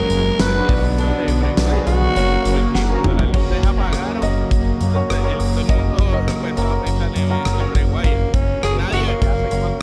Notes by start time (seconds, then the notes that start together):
Already playing: F#2 C#3 F#3 G#3 A#3 F#4 G#4 A#4 C#5
0.10 F#1 A#3 C#4 G#4, closed hi-hat
0.39 F#1 B4, snare, closed hi-hat, tambourine
0.54 D4 F#4 B4
0.68 B1 B2 D3 F#3 B3 D4 F#4 D5, kick, open hi-hat
0.98 D4, closed hi-hat
1.28 B1, closed hi-hat
1.42 B3 D4 F#4 D5
1.57 B1, snare, closed hi-hat, tambourine
1.72 B3 D4 F#4 G#4
1.87 B1 F#4, closed hi-hat
2.02 D4 F#4 B4
2.15 F#1 F#2 C#3 F#3 A#3 C#4 F#4 C#5, closed hi-hat
2.45 F#1 C#4 F#4 A#4, closed hi-hat
2.75 F#1 F#5, snare
2.90 C#4 F#4 A#4 A#5
3.04 F1, mid tom
3.19 floor tom
3.33 F#1 C#3 F#3 A#3 C#4 F#4 C#5, kick, crash
3.63 F#1, kick, closed hi-hat
3.77 A#3 C#4 F#4 C#5
3.93 cross-stick, closed hi-hat
4.22 F#1 A#3 C#4 F#4 D#5, closed hi-hat
4.51 F#1, kick, closed hi-hat
4.81 F#2, closed hi-hat
4.95 A#3 C#4 F#4 C#5
5.10 F#1, cross-stick, closed hi-hat
5.24 A#3 C#4 F#4 C#5
5.39 F#1, open hi-hat
5.68 F#1 A#3 C#4 F#4 D#5, kick, closed hi-hat
5.98 F#1, kick, closed hi-hat
6.13 A#3 C#4 F#4 D#5
6.28 cross-stick, closed hi-hat
6.57 F#1 A#3 C#4 F#4 A#4, closed hi-hat
6.86 F#1, closed hi-hat
7.16 F#2, closed hi-hat
7.30 A#3 C#4 F#4 A#4
7.45 F#1, cross-stick, closed hi-hat
7.60 A#3 C#4 F#4 C#5
7.75 F#1, kick, closed hi-hat
8.03 F#1 A#3 C#4 F#4 C#5, kick, closed hi-hat
8.34 F#1 C#4, kick, closed hi-hat
8.62 F#1 A#3 C#4 F#4 G#4 C#5, cross-stick, closed hi-hat
8.92 F#1 F#4, closed hi-hat
9.07 A#3 C#4 F#4 C#5
9.22 F#1 A#3, kick, closed hi-hat
9.51 F#1 A#3 C#4 F#4 C#5, closed hi-hat